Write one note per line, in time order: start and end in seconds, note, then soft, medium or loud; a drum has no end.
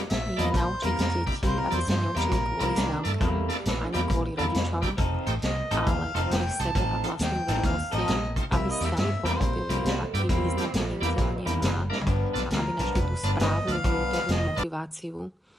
0.10 0.29 A#1 medium
0.10 0.41 E5 medium
0.10 snare loud
0.10 closed hi-hat medium
0.37 0.49 E2 medium
0.37 0.63 C3 medium
0.37 0.63 G3 medium
0.37 0.46 A#3 medium
0.37 0.63 A#3 medium
0.37 0.45 D4 medium
0.37 0.45 E4 medium
0.37 0.63 E4 medium
0.37 0.46 A4 medium
0.37 0.51 D#5 medium
0.37 closed hi-hat medium
0.52 0.72 A#1 medium
0.52 0.58 B4 medium
0.52 kick loud
0.52 closed hi-hat medium
0.57 0.84 C5 medium
0.82 0.94 E2 medium
0.82 1.08 C3 medium
0.82 1.07 G3 medium
0.82 0.90 A#3 medium
0.82 1.07 A#3 medium
0.82 0.91 D4 medium
0.82 0.90 E4 medium
0.82 1.07 E4 medium
0.82 0.91 A#4 medium
0.82 1.25 A#4 medium
0.82 closed hi-hat medium
0.99 1.27 F2 medium
0.99 snare loud
0.99 closed hi-hat medium
1.26 1.35 A#3 medium
1.26 1.35 D4 medium
1.26 1.35 E4 medium
1.26 1.35 G4 medium
1.26 kick medium
1.26 closed hi-hat soft
1.43 1.61 C2 medium
1.43 1.77 C3 medium
1.43 1.77 G3 medium
1.43 1.77 A#3 medium
1.43 1.77 E4 medium
1.43 1.61 C5 loud
1.43 kick loud
1.43 closed hi-hat medium
1.60 1.76 A#4 medium
1.71 1.82 E2 medium
1.71 1.79 A#3 medium
1.71 1.79 D4 medium
1.71 1.79 E4 medium
1.71 1.79 A4 medium
1.71 1.89 C5 medium
1.71 closed hi-hat medium
1.87 2.06 G2 medium
1.87 2.20 C5 medium
1.87 snare loud
1.87 closed hi-hat medium
2.14 2.26 E2 medium
2.14 2.41 C3 medium
2.14 2.41 G3 medium
2.14 2.23 A#3 medium
2.14 2.41 A#3 medium
2.14 2.23 D4 medium
2.14 2.24 E4 medium
2.14 2.41 E4 medium
2.14 2.24 G4 medium
2.14 3.06 A#4 medium
2.14 snare soft
2.14 closed hi-hat medium
2.32 2.50 A#1 medium
2.32 kick loud
2.32 snare soft
2.32 closed hi-hat medium
2.59 2.71 C2 medium
2.59 2.86 C3 medium
2.59 2.86 G3 medium
2.59 2.68 A#3 medium
2.59 2.85 A#3 medium
2.59 2.68 D4 medium
2.59 2.68 E4 medium
2.59 2.85 E4 medium
2.59 2.68 A#4 medium
2.59 closed hi-hat medium
2.76 2.95 C2 medium
2.76 3.08 D4 medium
2.76 snare loud
2.76 closed hi-hat medium
3.03 3.15 G2 medium
3.03 3.52 A3 medium
3.03 3.12 A#3 medium
3.03 3.12 D4 medium
3.03 3.12 E4 medium
3.03 3.12 A4 medium
3.03 closed hi-hat medium
3.21 3.49 E2 medium
3.21 3.54 C3 medium
3.21 3.55 G3 medium
3.21 3.55 A#3 medium
3.21 3.55 E4 medium
3.21 kick loud
3.21 closed hi-hat medium
3.49 3.66 G3 medium
3.49 3.57 A#3 medium
3.49 3.57 D4 medium
3.49 3.57 E4 medium
3.49 3.57 A4 medium
3.49 snare soft
3.49 closed hi-hat medium
3.65 3.84 A#1 medium
3.65 3.94 E3 medium
3.65 snare loud
3.65 closed hi-hat medium
3.93 4.05 E2 medium
3.93 4.19 C3 medium
3.93 4.19 G3 medium
3.93 4.01 A#3 medium
3.93 4.19 A#3 medium
3.93 4.01 D4 medium
3.93 4.02 E4 medium
3.93 4.19 E4 medium
3.93 4.02 G4 medium
3.93 closed hi-hat medium
4.10 4.28 A#1 medium
4.10 kick loud
4.10 closed hi-hat medium
4.37 4.49 E2 medium
4.37 4.63 C3 medium
4.37 4.63 G3 medium
4.37 4.46 A#3 medium
4.37 4.63 A#3 medium
4.37 4.46 D4 medium
4.37 4.46 E4 medium
4.37 4.63 E4 medium
4.37 4.46 A4 medium
4.37 closed hi-hat soft
4.54 4.83 F2 medium
4.54 snare loud
4.54 closed hi-hat medium
4.82 4.90 A#3 medium
4.82 4.90 D4 medium
4.82 4.90 E4 medium
4.82 4.90 G4 medium
4.82 kick medium
4.82 closed hi-hat medium
4.97 5.17 F1 medium
4.97 5.31 F3 medium
4.97 5.31 C4 medium
4.97 5.32 D#4 medium
4.97 5.32 A4 medium
4.97 kick loud
4.97 closed hi-hat medium
5.26 5.37 A1 medium
5.26 5.35 A3 medium
5.26 5.35 C4 medium
5.26 5.35 D#4 medium
5.26 5.35 G4 medium
5.26 closed hi-hat soft
5.42 5.61 C2 medium
5.42 5.84 D#5 medium
5.42 snare medium
5.42 closed hi-hat medium
5.71 5.81 A1 medium
5.71 5.96 F3 medium
5.71 5.79 A3 medium
5.71 5.79 C4 medium
5.71 5.96 C4 medium
5.71 5.79 D#4 medium
5.71 5.96 D#4 medium
5.71 5.79 G4 medium
5.71 5.96 A4 medium
5.71 closed hi-hat medium
5.86 6.05 D#2 medium
5.86 6.34 F5 medium
5.86 kick loud
5.86 closed hi-hat medium
6.14 6.25 F1 medium
6.14 6.41 F3 medium
6.14 6.23 A3 medium
6.14 6.23 C4 medium
6.14 6.41 C4 medium
6.14 6.23 D#4 medium
6.14 6.41 D#4 medium
6.14 6.23 F4 medium
6.14 6.40 A4 medium
6.14 closed hi-hat medium
6.31 6.49 F1 medium
6.31 6.64 G5 medium
6.31 snare loud
6.31 closed hi-hat medium
6.59 6.70 C2 medium
6.59 6.68 A3 medium
6.59 6.68 C4 medium
6.59 6.68 D#4 medium
6.59 6.68 G4 medium
6.59 7.05 A5 medium
6.59 closed hi-hat medium
6.75 7.03 A1 medium
6.75 7.09 F3 medium
6.75 7.09 C4 medium
6.75 7.09 D#4 medium
6.75 7.09 A4 loud
6.75 kick loud
6.75 closed hi-hat medium
7.04 7.12 A3 medium
7.04 7.12 C4 medium
7.04 7.12 D#4 soft
7.04 7.12 F4 medium
7.04 closed hi-hat medium
7.19 7.38 D#2 medium
7.19 7.62 G5 medium
7.19 snare medium
7.19 closed hi-hat medium
7.48 7.58 A1 medium
7.48 7.73 F3 medium
7.48 7.56 A3 medium
7.48 7.56 C4 medium
7.48 7.73 C4 medium
7.48 7.56 D#4 medium
7.48 7.73 D#4 medium
7.48 7.73 A4 medium
7.48 7.56 A4 medium
7.48 snare soft
7.48 closed hi-hat medium
7.63 7.82 D#2 medium
7.63 7.91 F5 medium
7.63 kick loud
7.63 snare soft
7.63 closed hi-hat medium
7.91 8.03 A1 medium
7.91 8.17 F3 medium
7.91 8.00 A3 medium
7.91 8.17 C4 medium
7.91 8.00 C4 medium
7.91 8.17 D#4 medium
7.91 8.00 D#4 medium
7.91 8.01 G4 medium
7.91 8.16 A4 medium
7.91 8.34 D#5 medium
7.91 closed hi-hat soft
8.08 8.36 A#1 medium
8.08 snare loud
8.08 closed hi-hat medium
8.36 8.44 A3 medium
8.36 8.44 C4 medium
8.36 8.45 D#4 medium
8.36 8.45 F4 medium
8.36 kick medium
8.36 closed hi-hat medium
8.52 8.70 C2 medium
8.52 8.85 C3 medium
8.52 8.85 G3 medium
8.52 8.86 A#3 medium
8.52 8.86 E4 medium
8.52 8.67 E5 medium
8.52 kick loud
8.52 closed hi-hat medium
8.71 8.86 D#5 medium
8.81 8.91 E2 medium
8.81 8.89 A#3 medium
8.81 8.89 D4 medium
8.81 8.89 E4 medium
8.81 8.89 G4 medium
8.81 8.98 E5 medium
8.81 snare soft
8.81 closed hi-hat soft
8.97 9.15 G2 medium
8.97 9.24 E5 medium
8.97 snare medium
8.97 closed hi-hat medium
9.24 9.34 E2 medium
9.24 9.50 C3 medium
9.24 9.50 G3 medium
9.24 9.33 A#3 medium
9.24 9.49 A#3 medium
9.24 9.33 D4 medium
9.24 9.49 E4 medium
9.24 9.33 E4 medium
9.24 9.33 G4 medium
9.24 snare soft
9.24 closed hi-hat medium
9.28 10.11 C5 medium
9.41 9.59 A#1 medium
9.41 kick loud
9.41 closed hi-hat medium
9.69 9.79 C2 medium
9.69 9.94 C3 medium
9.69 9.94 G3 medium
9.69 9.77 A#3 medium
9.69 9.94 A#3 medium
9.69 9.77 D4 medium
9.69 9.77 E4 medium
9.69 9.94 E4 medium
9.69 9.77 G4 medium
9.69 closed hi-hat medium
9.85 10.03 C2 medium
9.85 10.04 G3 medium
9.85 snare loud
9.85 closed hi-hat medium
10.03 10.16 A3 medium
10.14 10.24 G2 medium
10.14 10.22 A#3 medium
10.14 10.78 C4 medium
10.14 10.22 D4 medium
10.14 10.22 E4 medium
10.14 10.22 G4 medium
10.14 closed hi-hat medium
10.29 10.57 E2 medium
10.29 10.63 C3 medium
10.29 10.63 G3 medium
10.29 10.63 A#3 medium
10.29 10.63 E4 loud
10.29 kick loud
10.29 closed hi-hat medium
10.57 10.65 A#3 medium
10.57 10.65 D4 medium
10.57 10.66 E4 medium
10.57 10.66 G4 medium
10.57 snare soft
10.57 closed hi-hat medium
10.74 10.92 A#1 medium
10.74 10.93 A3 medium
10.74 snare loud
10.74 closed hi-hat medium
10.91 11.07 G3 medium
11.01 11.12 E2 medium
11.01 11.27 C3 medium
11.01 11.27 G3 medium
11.01 11.10 A#3 medium
11.01 11.27 A#3 medium
11.01 11.09 D4 medium
11.01 11.10 E4 medium
11.01 11.27 E4 medium
11.01 11.10 G4 medium
11.01 closed hi-hat medium
11.06 11.19 E3 medium
11.18 11.36 A#1 medium
11.18 11.47 C3 medium
11.18 kick loud
11.18 snare soft
11.18 closed hi-hat medium
11.45 11.56 E2 medium
11.45 11.71 C3 medium
11.45 11.71 G3 medium
11.45 11.54 A#3 medium
11.45 11.71 A#3 medium
11.45 11.54 D4 medium
11.45 11.54 E4 medium
11.45 11.71 E4 medium
11.45 11.54 G4 medium
11.45 closed hi-hat medium
11.62 11.90 F#1 medium
11.62 snare loud
11.62 closed hi-hat medium
11.90 11.98 A#3 medium
11.90 11.98 D4 medium
11.90 11.98 E4 medium
11.90 11.98 A#4 medium
11.90 snare medium
12.01 floor tom medium
12.06 12.25 G1 medium
12.06 12.40 G2 medium
12.06 12.40 F3 medium
12.06 12.40 B3 medium
12.06 12.41 D4 medium
12.06 kick loud
12.06 closed hi-hat medium
12.33 12.45 B1 medium
12.33 12.42 B3 medium
12.33 12.43 D4 medium
12.33 12.43 F4 medium
12.33 12.43 A4 medium
12.33 snare soft
12.33 closed hi-hat medium
12.50 12.69 D2 medium
12.50 snare loud
12.50 closed hi-hat medium
12.55 13.01 A#4 medium
12.79 12.89 B1 medium
12.79 13.05 G2 medium
12.79 13.05 F3 medium
12.79 12.88 B3 medium
12.79 13.04 B3 medium
12.79 12.87 D4 medium
12.79 13.04 D4 medium
12.79 12.88 F4 medium
12.79 12.88 A4 medium
12.79 closed hi-hat medium
12.95 13.14 F1 medium
12.95 kick loud
12.95 closed hi-hat medium
12.99 13.42 B4 loud
13.23 13.33 G1 medium
13.23 13.49 G2 medium
13.23 13.49 F3 medium
13.23 13.32 B3 medium
13.23 13.49 B3 medium
13.23 13.32 D4 medium
13.23 13.48 D4 medium
13.23 13.32 F4 medium
13.23 13.32 A4 medium
13.23 closed hi-hat medium
13.39 13.58 G1 medium
13.39 13.73 D#5 loud
13.39 snare loud
13.39 closed hi-hat medium
13.67 13.78 D2 medium
13.67 13.76 B3 medium
13.67 13.76 D4 medium
13.67 13.76 F4 medium
13.67 13.76 A4 medium
13.67 closed hi-hat medium
13.72 14.33 F5 loud
13.84 14.12 B1 medium
13.84 14.18 G2 medium
13.84 14.18 F3 medium
13.84 14.18 B3 medium
13.84 14.18 D4 medium
13.84 kick loud
13.84 closed hi-hat medium
14.13 14.21 B3 medium
14.13 14.21 D4 medium
14.13 14.21 F4 medium
14.13 14.21 B4 medium
14.13 snare soft
14.13 closed hi-hat medium
14.29 14.47 F1 medium
14.29 14.61 D#5 medium
14.29 snare loud
14.29 closed hi-hat medium
14.56 14.63 B1 medium
14.56 14.63 G2 medium
14.56 14.63 F3 medium
14.56 14.63 B3 medium
14.56 14.63 D4 medium
14.56 14.63 F4 medium
14.56 14.63 A4 medium
14.56 14.63 D5 medium
14.56 closed hi-hat medium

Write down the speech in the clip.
je naučiť deti, aby sa neučili kvôli známkam, ani kvôli rodičom, ale kvôli sebe a vlastným vedomostiam, aby sami pochopili, aký význam pre nich vzdelanie má a aby našli tú správnu vnútornú motiváciu,